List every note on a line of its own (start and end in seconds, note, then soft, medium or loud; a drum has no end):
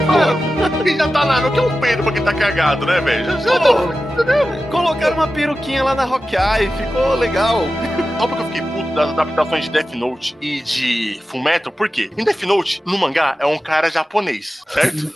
0.00 0.13 D#3 medium
0.00 1.16 G3 medium
0.00 1.16 D#4 medium
0.00 0.57 A#4 medium
0.00 0.84 G5 medium
0.00 0.21 A5 soft
0.09 0.16 D#2 soft
0.09 0.16 D#4 soft
0.09 0.17 D#5 soft
0.09 0.16 G5 soft
0.27 0.45 D#4 soft
0.40 0.49 D#2 soft
0.40 0.46 D#4 soft
0.40 0.48 D#5 soft
0.40 0.47 G5 soft
0.55 0.64 D#2 medium
0.55 0.62 D#4 medium
0.55 0.77 D#4 soft
0.55 0.88 G4 medium
0.55 0.62 D#5 medium
0.55 0.63 G5 soft
0.71 0.80 D#2 soft
0.71 0.78 D#4 soft
0.71 0.79 D#5 soft
0.71 0.79 G5 soft
0.90 1.08 D#4 soft
1.03 1.11 D#2 soft
1.03 1.10 D#4 soft
1.03 1.11 D#5 soft
1.03 1.10 G5 soft
1.19 1.27 C#2 medium
1.19 1.40 C#3 medium
1.19 6.01 E3 soft
1.19 6.01 G#3 soft
1.19 1.26 E4 soft
1.19 1.79 G#4 medium
1.19 1.27 E5 medium
1.19 1.27 G#5 soft
1.35 1.43 C#2 soft
1.35 1.41 E4 soft
1.35 1.43 E5 soft
1.35 1.43 G#5 soft
1.51 1.59 C#2 soft
1.51 1.73 C#3 soft
1.51 1.58 E4 soft
1.51 3.40 B4 soft
1.51 1.59 D#5 soft
1.51 1.60 E5 soft
1.51 3.41 B5 soft
1.67 1.74 C#2 soft
1.67 1.74 E4 soft
1.67 1.76 E5 soft
1.67 1.77 G#5 soft
1.83 1.90 C#2 medium
1.83 2.05 C#3 soft
1.83 1.90 E4 soft
1.83 2.48 F#4 medium
1.83 1.92 E5 soft
1.83 1.92 G#5 soft
2.00 2.07 C#2 soft
2.00 2.06 E4 soft
2.00 2.08 E5 soft
2.00 2.07 G#5 soft
2.15 2.23 C#2 soft
2.15 2.36 C#4 soft
2.15 2.22 E4 soft
2.15 2.24 D#5 soft
2.15 2.23 E5 soft
2.31 2.38 C#2 soft
2.31 2.38 E4 soft
2.31 2.40 E5 soft
2.31 2.40 G#5 soft
2.47 2.54 C#2 soft
2.47 2.68 C#3 soft
2.47 2.53 E4 soft
2.47 3.75 E4 soft
2.47 2.55 E5 soft
2.47 2.55 G#5 soft
2.63 2.70 C#2 soft
2.63 2.69 E4 soft
2.63 2.72 E5 soft
2.63 2.71 G#5 soft
2.81 3.00 C#4 soft
2.96 3.03 C#2 soft
2.96 3.02 E4 soft
2.96 3.03 E5 soft
2.96 3.03 G#5 soft
3.12 3.19 C#2 soft
3.12 3.32 C#4 soft
3.12 3.19 E4 soft
3.12 3.19 E5 soft
3.12 3.19 G#5 soft
3.28 3.35 C#2 soft
3.28 3.35 E4 soft
3.28 3.36 E5 soft
3.28 3.34 G#5 soft
3.45 3.64 C#4 soft
3.45 5.37 F#6 soft
3.60 3.67 C#2 soft
3.60 3.67 E4 soft
3.60 3.68 E5 soft
3.60 3.67 G#5 soft
3.75 3.84 C#2 soft
3.75 3.97 C#3 soft
3.75 5.69 D#4 soft
3.75 3.83 E4 soft
3.75 3.85 E5 soft
3.75 3.82 G#5 soft
3.75 5.68 E6 soft
3.92 4.00 C#2 soft
3.92 3.99 E4 soft
3.92 4.00 E5 soft
3.92 3.99 G#5 soft
4.09 4.17 C#2 soft
4.09 4.29 C#3 soft
4.09 4.16 E4 soft
4.09 4.17 D#5 soft
4.09 4.15 E5 soft
4.26 4.33 C#2 soft
4.26 4.32 E4 soft
4.26 4.33 E5 soft
4.26 4.32 G#5 soft
4.41 4.49 C#2 soft
4.41 4.62 C#3 soft
4.41 4.49 E4 soft
4.41 4.50 E5 soft
4.41 4.48 G#5 soft
4.57 4.66 C#2 soft
4.57 4.66 E4 soft
4.57 4.66 E5 soft
4.57 4.64 G#5 soft
4.73 4.82 C#2 soft
4.73 4.94 C#4 soft
4.73 4.82 E4 soft
4.73 4.82 D#5 soft
4.73 4.80 E5 soft
4.89 4.99 C#2 soft
4.89 4.98 E4 soft
4.89 4.99 E5 soft
4.89 4.96 G#5 soft
5.05 5.15 C#2 soft
5.05 5.27 C#3 soft
5.05 5.14 E4 soft
5.05 5.15 E5 soft
5.05 5.12 G#5 soft
5.22 5.31 C#2 soft
5.22 5.31 E4 soft
5.22 5.30 E5 soft
5.22 5.29 G#5 soft
5.41 5.60 C#4 soft
5.55 5.63 C#2 soft
5.55 5.64 E4 soft
5.55 5.62 E5 soft
5.55 5.62 G#5 soft
5.71 5.79 C#2 soft
5.71 5.92 C#4 soft
5.71 5.80 E4 soft
5.71 5.79 E5 soft
5.71 5.78 G#5 soft
5.88 5.96 C#2 soft
5.88 5.96 E4 soft
5.88 5.96 E5 soft
5.88 5.95 G#5 soft
6.06 6.25 C#4 soft
6.22 6.28 C#2 soft
6.22 6.28 E4 soft
6.22 6.28 E5 soft
6.22 6.28 G#5 soft
6.37 9.68 E2 soft
6.37 9.67 G3 soft
6.37 9.67 E4 soft
6.37 9.68 E4 soft
6.37 9.69 E4 soft
6.37 9.68 E5 soft
6.37 9.67 G5 soft
6.37 8.57 B5 soft
6.37 7.93 E6 soft
6.37 impact soft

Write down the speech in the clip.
Pô, e já tá na. O que é um peido pra quem tá cagado, né, velho? Já, já tá- Pô, colocaram uma peruquinha lá na Hawkeye, ficou legal. Só porque eu fiquei puto das adaptações de Death Note e de Fullmetal, por quê? Em Death Note, no mangá, é um cara japonês, certo?